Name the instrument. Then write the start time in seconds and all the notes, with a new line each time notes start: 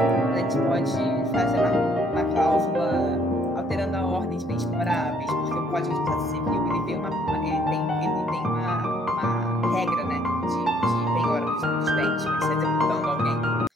upright piano
Already playing: A#2 C#4 C#5 G5
0.00 A#4 E5
0.14 C3 D#4
0.54 C#3 E4
0.94 C3 D#4
1.34 A#1 A#2 A#4 F5
1.57 G4 D#5
1.73 F3 A#3 D4 A#4 F5
1.96 G4 D#5
2.13 D#2 D#3 G4 D#5
2.36 A#4 G5
2.51 G3 A#3 G4 D#5
2.75 D#4 C5
2.91 F1 F2 F4 D5
3.30 F3 A#3
3.70 F1 F2
4.10 F3 A3 C4
4.49 A#2 D4
4.73 F5
4.89 C3 D#4 A5
5.13 A#5
5.28 D#3 G4 C6
5.51 D6
5.68 D3 F4
5.90 A#5
6.07 D#2 D#3 C6
6.46 A#1 A#2 A#5
6.70 C6
6.87 G3 A#3 D#4
7.12 A#5
7.27 D#2 D#3 A5
7.50 G5
7.66 D#3 A5
7.89 F#5
8.05 F#3 A#3 D#4 A#5
8.28 C6
8.45 A#2 D6
8.68 D#6
8.84 F#3 A#3 D#4 D6
9.07 C6
9.23 A#2 D6
9.63 F3 A#3 D4 C6
9.88 D6
10.03 F2
10.25 C6
10.42 F3 A#3 D4 A#5
10.66 A5
10.83 A#2 C6
11.07 A#5
11.23 G#3 A#3 D4 D6
11.47 D#6
11.62 D#3 F6
11.87 G6
12.03 G3 A#3 D#4 F6
12.26 D#6
12.41 D#3 C6
12.65 A#5
12.81 F#3 A#3 D#4 C6
13.04 D6
13.19 A#2 D#6
13.43 F6
13.60 F3 A#3 D4 D#6